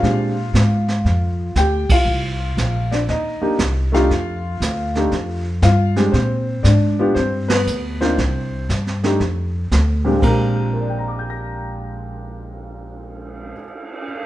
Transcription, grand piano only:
Already playing: F4 F5
0.03 G#3 C4 D4 G4
1.57 G4 G5
1.92 F4 F5
2.91 D4 D5
3.09 D#4 D#5
3.42 A#3 D4 D#4 G4
3.92 A3 D4 D#4 G4 F5
3.96 F4
4.96 A3 D4 D#4 G4
5.63 F4 F5
5.96 G#3 C4 D4 G4
6.12 C4 C5
6.63 D4 D5
6.99 B3 D4 F4 G4
7.15 C4 C5
7.48 B3 B4
8.01 A#3 C4 D4 D#4 F4 C5
9.04 A3 D4 D#4 G4
10.05 A#2 G#3 C4 D4 G4
10.16 A#2 G#3
10.22 C4 D4 A#4
10.28 G4
10.73 A#4
10.81 D5
10.89 G5
10.99 A#5
11.08 D6
11.19 G6
11.30 A#6

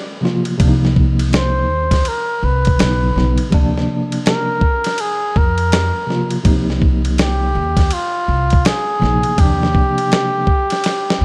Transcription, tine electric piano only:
0.21 C3 F3 A#3 F4
0.58 C3 F3 A#3 D4
0.68 D#4
2.77 C#3 F#3 B3 D#4
3.14 C#3 F#3 B3 D#4
3.50 C3 F3 A#3 D4
6.07 C3 F3 A#3 F4
6.43 C3 F3 A#3 D#4
8.99 C3 F3 A#3 D#4
9.36 C3 F3 A#3 D4

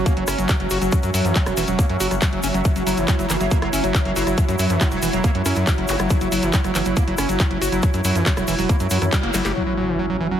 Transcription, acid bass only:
0.06 A#3
0.17 F#3
0.28 C#4
0.38 F#3
0.49 F#3
0.60 F#3
0.71 F#4
0.82 F#3
0.92 F#3
1.03 F#3
1.14 F#3
1.25 E3
1.36 F#3
1.46 F#3
1.57 E3
1.68 F#3
1.79 A#3
1.90 F#3
2.00 F#4
2.11 F#3
2.22 F#3
2.33 F#3
2.43 C#4
2.54 F#3
2.65 F#3
2.76 F#3
2.87 F#3
2.97 E3
3.08 F#3
3.19 F#3
3.30 E3
3.41 F#3
3.51 A#3
3.62 F#3
3.73 C#4
3.84 F#3
3.95 F#3
4.05 F#3
4.16 F#4
4.27 F#3
4.38 F#3
4.48 F#3
4.59 F#3
4.70 E3
4.81 F#3
4.92 F#3
5.03 E3
5.13 F#3
5.24 A#3
5.35 F#3
5.46 C#4
5.56 F#3
5.67 F#3
5.78 F#3
5.89 F#4
6.00 F#3
6.10 F#3
6.21 F#3
6.32 F#3
6.43 E3
6.54 F#3
6.64 F#3
6.75 E3
6.86 F#3
6.97 A#3
7.07 F#3
7.18 C#4
7.29 F#3
7.40 F#3
7.51 F#3
7.61 F#4
7.72 F#3
7.83 F#3
7.94 F#3
8.05 F#3
8.15 E3
8.26 F#3
8.37 F#3
8.48 E3
8.59 F#3
8.69 A#3
8.80 F#3
8.91 F#3
9.02 E3
9.13 G3
9.23 A#3
9.34 F#3
9.45 G4
9.56 F#3
9.67 F#3
9.77 F#3
9.88 E3
9.99 F#3
10.10 F#3
10.20 E3
10.31 F#3

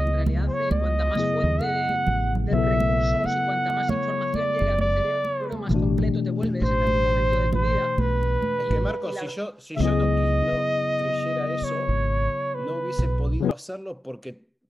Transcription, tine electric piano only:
Already playing: C#3 F#3 B3 E4 G#4
1.15 C#3 F#3 B3 E4
1.19 G#4
2.49 C#3 F#3
2.53 B3 E4
2.58 A4
5.67 B2 E3
5.72 A3 D4
5.76 F#4
5.83 G4
9.77 C#3 F#3
9.81 B3 E4
9.85 G#4
13.40 C#3 F#3
13.45 B3 E4

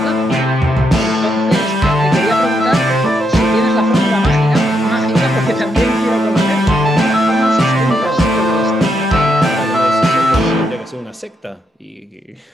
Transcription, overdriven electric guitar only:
Already playing: A2
0.31 C3
0.92 A2
1.52 G3
1.83 D3
2.12 A2
2.74 C3
3.04 A2
3.34 A2
3.95 G3
4.25 D3
4.55 A2
5.15 C3
5.46 A2
5.75 A2
6.37 G3
6.67 D3
6.97 A2
7.59 C3
7.90 A2
8.20 A2
8.81 G3
9.12 D3
9.42 A2
10.03 C3
10.33 A2 E3 A3 C4 E4

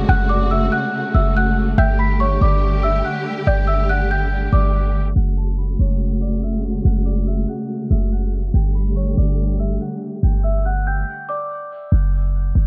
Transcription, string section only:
Already playing: C#3 G#3 A3 F#4
1.78 D3 G3 G4
5.16 C#3 G#3 A3 F#4
8.54 D3 G3 A3 G4

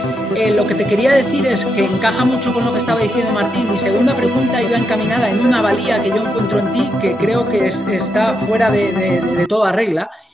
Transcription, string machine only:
Already playing: G3 E4 C5 E5
0.34 B4
6.52 G3
6.93 E4
7.14 C4

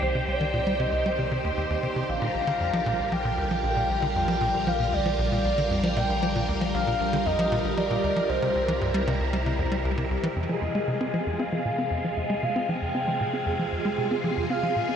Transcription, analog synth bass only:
0.02 C2
0.15 C3
0.28 C2
0.41 D#3
0.53 A#2
0.67 G3
0.80 C3
0.92 C2
1.06 G3
1.19 C3
1.31 C3
1.44 D#2
1.57 D#2
1.70 D#2
1.83 C3
1.96 C3
2.09 A#1
2.22 A#2
2.34 A#1
2.47 D3
2.60 F2
2.73 F3
2.86 A#2
2.99 A#1
3.12 F3
3.25 A#2
3.38 D2
3.51 F3
3.64 A#1
3.76 A#2
3.89 A#1
4.02 D3
4.15 F2
4.28 F3
4.41 A#2
4.54 A#1
4.67 F3
4.80 A#2
4.93 D2
5.06 F3
5.19 A#1
5.32 A#2
5.45 A#1
5.58 D3
5.71 F2
5.83 F3
5.96 A#2
6.09 A#1
6.23 F3
6.35 A#2
6.48 D2
6.61 F3
6.74 A#1
6.87 A#2
7.00 A#1
7.13 D3
7.26 F2
7.39 F3
7.52 A#2
7.65 A#1
7.77 F3
7.91 A#2
8.04 D2
8.16 F3
8.29 C2
8.42 C3
8.55 C2
8.68 E3
8.81 G2
8.94 G3
9.07 C3
9.20 C2
9.33 G3
9.46 C3
9.59 E2
9.72 G3
9.85 C2
9.97 C3
10.11 C2
10.23 E3
10.36 F2
10.49 F3
10.62 F2
10.75 G#3
10.88 C3
11.01 C4
11.14 F3
11.27 F2
11.39 C4
11.52 F3
11.65 A#2
11.78 C4
11.91 F2
12.04 F3
12.17 F2
12.30 G#3
12.43 C3
12.56 C4
12.69 F3
12.82 F2
12.95 C4
13.08 F3
13.21 A#2
13.33 C4
13.46 F2
13.59 F3
13.72 F2
13.85 G#3
13.98 C3
14.11 C4
14.24 F3
14.37 F2
14.50 C4
14.63 F3
14.76 A#2
14.89 C4

